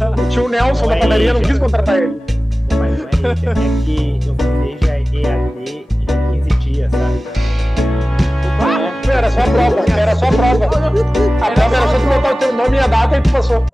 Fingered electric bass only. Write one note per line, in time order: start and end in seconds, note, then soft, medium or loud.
0.00 0.38 B1 medium
0.60 1.00 A1 loud
1.02 1.45 B1 medium
1.45 1.85 C#2 loud
2.28 2.69 A1 medium
2.71 2.94 C#2 medium
3.14 3.54 E2 medium
3.56 3.96 A#1 medium
3.97 4.38 B1 loud
4.41 4.63 B1 medium
4.82 5.45 B1 medium
5.90 6.08 A1 medium
6.09 6.49 C#2 medium
6.51 7.14 B1 medium
7.36 7.76 A1 loud
7.78 8.20 B1 medium
8.20 8.60 C#2 loud
9.04 9.44 A1 loud
9.47 9.69 C#2 medium
9.88 10.28 E2 loud
10.32 10.71 A#1 medium
10.75 11.14 B1 loud
11.17 11.39 B1 medium
11.57 12.20 B1 medium
12.68 12.84 A1 loud
12.86 13.25 C#2 medium
13.26 13.70 B1 medium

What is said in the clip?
O tio Nelson Não da é padaria não quis contratar ele. Ô pai, não é EJA, é que eu fiz EJA EAD em 15 dias, sabe? Putz, Bah! é. Era só a prova. Era só a prova. A Era prova era só tu botar o teu nome e a data e tu passou.